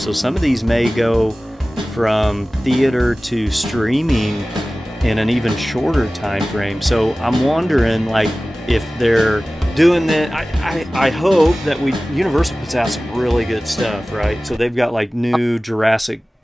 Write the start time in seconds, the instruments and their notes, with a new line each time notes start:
Already playing: fingered electric bass D#2
0.21 fingered electric bass G2, open hi-hat
0.37 fingered electric bass F1, kick, open hi-hat
0.67 fingered electric bass C2, kick, open hi-hat
0.82 fingered electric bass D#2, snare, open hi-hat
1.14 fingered electric bass C2, kick, open hi-hat
1.29 fingered electric bass A1, open hi-hat
1.60 fingered electric bass D#2, kick, open hi-hat
1.76 fingered electric bass F1, snare, open hi-hat
2.07 fingered electric bass A1, open hi-hat
2.23 fingered electric bass F1, kick, open hi-hat
2.53 fingered electric bass C2, kick, open hi-hat
2.70 fingered electric bass D#2, snare, open hi-hat
3.00 fingered electric bass C2, kick, open hi-hat
3.17 fingered electric bass A1, open hi-hat
3.47 fingered electric bass D#2, kick, open hi-hat
3.62 fingered electric bass F1, snare, open hi-hat
3.93 fingered electric bass A1, open hi-hat
4.09 fingered electric bass G1, kick, crash
4.39 fingered electric bass A#1, crash
4.49 snare
4.55 fingered electric bass F1, snare, crash
4.85 fingered electric bass A#1, crash
5.01 fingered electric bass D2, kick, crash
5.31 fingered electric bass D2, crash
5.48 fingered electric bass D2, snare, crash
5.77 fingered electric bass D#2, crash
5.94 fingered electric bass F2, kick, crash
6.24 fingered electric bass D#2, crash
6.40 fingered electric bass A#1, snare, crash
6.70 fingered electric bass G1, crash
6.85 fingered electric bass D2, kick, crash
7.16 fingered electric bass F2, crash
7.32 fingered electric bass D#2, snare, crash
7.62 fingered electric bass G2, crash
7.78 fingered electric bass G1, kick, crash
8.08 fingered electric bass A#1, crash
8.17 snare
8.24 fingered electric bass F1, snare, crash
8.54 fingered electric bass A#1, crash
8.70 fingered electric bass D2, kick, crash
9.00 fingered electric bass D2, crash
9.16 fingered electric bass D2, snare, crash
9.46 fingered electric bass D#2, crash
9.62 fingered electric bass F2, kick, crash
9.92 fingered electric bass D#2, crash
10.08 fingered electric bass A#1, snare, crash
10.38 fingered electric bass G1, crash
10.54 fingered electric bass D2, kick, snare
10.69 snare
10.85 fingered electric bass F2
10.93 snare
11.01 fingered electric bass D#2, snare
11.30 fingered electric bass G2, snare
11.38 snare
11.45 fingered electric bass G1, kick, crash
11.76 fingered electric bass A#1, crash
11.92 fingered electric bass F1, snare, crash
12.22 fingered electric bass A#1, crash
12.38 fingered electric bass D2, kick, crash
12.68 fingered electric bass D2, crash
12.84 fingered electric bass D2, snare, crash
13.15 fingered electric bass D#2, crash
13.30 fingered electric bass F2, kick, crash
13.60 fingered electric bass D#2, crash
13.76 fingered electric bass A#1, snare, crash
14.07 fingered electric bass G1, crash
14.23 fingered electric bass D2, kick, crash
14.53 fingered electric bass F2, crash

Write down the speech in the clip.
So some of these may go from theater to streaming in an even shorter time frame. So I'm wondering, like, if they're doing that, I, I, I hope that we Universal puts out some really good stuff, right? So they've got like new Jurassic